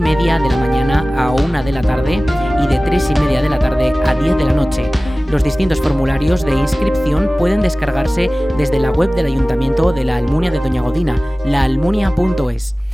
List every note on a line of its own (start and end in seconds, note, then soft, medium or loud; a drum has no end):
0.00 1.80 A#3 medium
0.05 0.58 G1 loud
0.05 3.57 A#2 medium
0.05 0.15 G3 medium
0.05 0.34 D4 medium
0.05 0.34 G4 medium
0.05 1.81 G4 medium
0.05 0.34 A#4 medium
0.05 0.52 A#5 loud
0.05 kick loud
0.05 closed hi-hat medium
0.28 0.38 D4 medium
0.28 closed hi-hat medium
0.39 0.58 D4 medium
0.39 0.58 G4 medium
0.39 0.49 G4 medium
0.39 0.58 A#4 medium
0.39 closed hi-hat medium
0.50 0.60 G3 medium
0.50 1.61 G5 loud
0.50 kick loud
0.50 snare loud
0.61 0.71 A#3 medium
0.61 1.38 D4 medium
0.61 1.38 G4 medium
0.61 1.38 A#4 medium
0.72 0.88 G1 loud
0.72 0.82 D4 medium
0.72 closed hi-hat medium
0.83 0.93 G4 medium
0.83 closed hi-hat medium
0.94 1.10 G1 loud
0.94 1.04 G3 medium
0.94 kick loud
0.94 closed hi-hat medium
1.05 1.15 A#3 medium
1.17 1.32 G1 loud
1.17 1.27 D4 medium
1.17 closed hi-hat medium
1.28 1.38 G4 medium
1.28 closed hi-hat medium
1.39 1.54 G1 loud
1.39 1.49 G3 medium
1.39 kick loud
1.39 snare loud
1.39 clap loud
1.50 1.60 A#3 medium
1.61 1.77 A#1 medium
1.61 1.71 D4 medium
1.61 closed hi-hat medium
1.72 1.82 G4 medium
1.72 closed hi-hat medium
1.83 2.36 C2 loud
1.83 1.93 D#3 loud
1.83 3.59 C4 medium
1.83 5.35 D#4 medium
1.83 2.31 D#4 medium
1.83 2.31 G4 medium
1.83 2.31 C5 loud
1.83 kick loud
1.83 closed hi-hat medium
2.05 2.15 D4 medium
2.05 closed hi-hat medium
2.17 2.27 D#4 medium
2.17 closed hi-hat medium
2.28 2.38 D#3 medium
2.28 2.74 F5 loud
2.28 kick loud
2.28 snare loud
2.39 2.49 C4 medium
2.39 2.48 D#4 medium
2.39 2.48 G4 medium
2.39 2.48 C5 medium
2.50 2.66 C2 loud
2.50 2.60 D4 medium
2.50 3.27 D#4 medium
2.50 3.27 G4 medium
2.50 3.27 D5 medium
2.50 closed hi-hat medium
2.61 2.71 D#4 medium
2.61 closed hi-hat medium
2.72 2.88 C2 loud
2.72 2.82 D#3 medium
2.72 3.16 G5 loud
2.72 kick loud
2.72 closed hi-hat medium
2.83 2.93 C4 medium
2.94 3.10 C2 loud
2.94 3.04 D4 medium
2.94 closed hi-hat medium
3.05 3.16 D#4 medium
3.05 closed hi-hat medium
3.17 3.32 C2 loud
3.17 3.27 D#3 medium
3.17 3.63 D5 loud
3.17 kick loud
3.17 snare loud
3.17 clap loud
3.28 3.38 C4 medium
3.39 3.54 A#1 loud
3.39 3.49 D4 medium
3.39 closed hi-hat medium
3.50 3.60 D#4 medium
3.50 closed hi-hat medium
3.61 4.14 C2 loud
3.61 5.37 C3 medium
3.61 5.37 G3 medium
3.61 3.71 G3 loud
3.61 3.90 D#4 medium
3.61 3.90 G4 medium
3.61 3.90 C5 medium
3.61 5.17 D#5 loud
3.61 kick loud
3.61 closed hi-hat medium
3.83 3.93 D#4 medium
3.83 closed hi-hat medium
3.94 4.14 D#4 medium
3.94 4.04 G4 medium
3.94 4.14 G4 medium
3.94 4.14 C5 medium
3.94 closed hi-hat medium
4.05 4.15 G3 medium
4.05 kick loud
4.05 snare loud
4.17 4.27 C4 medium
4.17 4.93 D#4 medium
4.17 4.93 G4 medium
4.17 4.93 C5 loud
4.28 4.43 C2 loud
4.28 4.38 D#4 medium
4.28 closed hi-hat medium
4.39 4.49 G4 medium
4.39 closed hi-hat medium
4.50 4.66 C2 loud
4.50 4.60 G3 medium
4.50 kick loud
4.50 closed hi-hat medium
4.61 4.71 C4 medium
4.72 4.88 C2 loud
4.72 4.82 D#4 medium
4.72 closed hi-hat medium
4.83 4.93 G4 medium
4.83 closed hi-hat medium
4.94 5.10 C2 loud
4.94 5.04 G3 medium
4.94 kick loud
4.94 snare loud
4.94 clap loud
5.06 5.16 C4 medium
5.17 5.32 A#1 medium
5.17 5.27 D#4 medium
5.17 open hi-hat medium
5.28 5.38 G4 medium
5.28 closed hi-hat medium
5.39 5.54 C2 loud
5.39 7.15 C3 medium
5.39 7.15 G3 medium
5.39 5.68 D#4 medium
5.39 7.15 D#4 medium
5.39 5.68 G4 medium
5.39 5.68 C5 loud
5.39 kick loud
5.39 closed hi-hat medium
5.61 5.84 C2 loud
5.61 closed hi-hat medium
5.72 6.01 D#4 medium
5.72 6.01 G4 medium
5.72 6.01 C5 loud
5.72 closed hi-hat medium
5.83 kick loud
5.83 snare loud
6.05 6.21 C2 loud
6.05 6.34 D#4 medium
6.05 6.34 G4 medium
6.05 6.34 C5 loud
6.05 closed hi-hat medium
6.17 closed hi-hat medium
6.27 6.43 C2 loud
6.27 kick loud
6.27 closed hi-hat medium
6.39 6.68 D#4 medium
6.39 6.68 G4 medium
6.39 6.68 D5 medium
6.50 6.65 C2 loud
6.50 6.71 C5 loud
6.50 closed hi-hat medium
6.61 closed hi-hat medium
6.72 6.88 A#1 medium
6.72 7.11 D#4 medium
6.72 7.11 G4 medium
6.72 7.11 C5 loud
6.72 7.18 C5 loud
6.72 kick loud
6.72 snare loud
6.94 7.10 A#1 medium
6.94 closed hi-hat medium
7.06 closed hi-hat medium
7.17 7.45 D#4 medium
7.17 7.45 G4 medium
7.17 7.45 C5 medium
7.17 7.41 D5 loud
7.17 kick medium
7.17 closed hi-hat medium
7.39 8.07 D#5 loud
7.39 closed hi-hat medium
7.50 7.79 D#4 medium
7.50 7.79 G4 medium
7.50 7.79 C5 medium
7.50 closed hi-hat soft
7.61 kick loud
7.61 closed hi-hat medium
7.83 8.31 D#4 medium
7.83 8.31 G4 medium
7.83 8.31 C5 medium
7.83 closed hi-hat medium
7.95 closed hi-hat medium
8.05 8.29 A#4 medium
8.05 kick loud
8.05 closed hi-hat medium
8.28 8.74 C5 loud
8.28 closed hi-hat medium
8.39 8.58 D#4 medium
8.39 8.58 G4 medium
8.39 8.58 A4 medium
8.39 closed hi-hat soft
8.50 kick loud
8.50 closed hi-hat medium
8.61 8.90 D#4 medium
8.61 8.90 G4 medium
8.61 8.90 C5 medium
8.72 8.96 A4 medium
8.72 closed hi-hat medium
8.83 closed hi-hat medium
8.94 9.23 D4 medium
8.94 9.23 G4 medium
8.94 9.38 A#4 loud
8.94 9.23 A#4 medium
8.94 kick medium
8.94 closed hi-hat medium
9.16 closed hi-hat medium
9.28 9.57 D4 medium
9.28 9.57 G4 medium
9.28 9.57 A#4 medium
9.28 closed hi-hat soft
9.39 10.46 A#4 medium
9.39 kick medium
9.39 closed hi-hat medium
9.61 10.09 D4 medium
9.61 10.09 G4 medium
9.61 10.09 A#4 medium
9.61 closed hi-hat medium
9.72 closed hi-hat medium
9.83 kick loud
9.83 closed hi-hat medium
10.05 closed hi-hat medium
10.16 10.36 D4 medium
10.16 10.36 G4 medium
10.16 10.36 C5 medium
10.16 closed hi-hat soft
10.27 kick loud
10.27 closed hi-hat medium
10.39 10.50 D4 medium
10.39 10.49 G4 medium
10.39 10.50 A#4 loud
10.50 10.98 D#4 medium
10.50 10.98 G4 medium
10.50 10.98 C5 loud
10.50 closed hi-hat medium
10.61 closed hi-hat medium
10.72 kick medium
10.72 closed hi-hat medium
10.94 closed hi-hat medium
11.05 11.34 D#4 medium
11.05 11.34 G4 medium
11.05 11.34 C5 loud
11.05 closed hi-hat medium
11.17 kick loud
11.17 closed hi-hat medium
11.39 11.87 D#4 medium
11.39 11.87 G4 medium
11.39 11.87 C5 loud
11.39 closed hi-hat medium
11.50 closed hi-hat medium
11.61 kick loud
11.61 closed hi-hat medium
11.83 closed hi-hat medium
11.94 12.14 D#4 medium
11.94 12.14 G4 medium
11.94 12.14 C5 loud
11.94 closed hi-hat soft
12.05 kick loud
12.05 closed hi-hat medium
12.16 12.45 D#4 medium
12.16 12.45 G4 medium
12.16 12.45 C5 loud
12.28 closed hi-hat medium
12.39 closed hi-hat medium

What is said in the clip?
media de la mañana a 1 de la tarde y de 3 y media de la tarde a 10 de la noche. Los distintos formularios de inscripción pueden descargarse desde la web del Ayuntamiento de la Almunia de Doña Godina, laalmunia.es.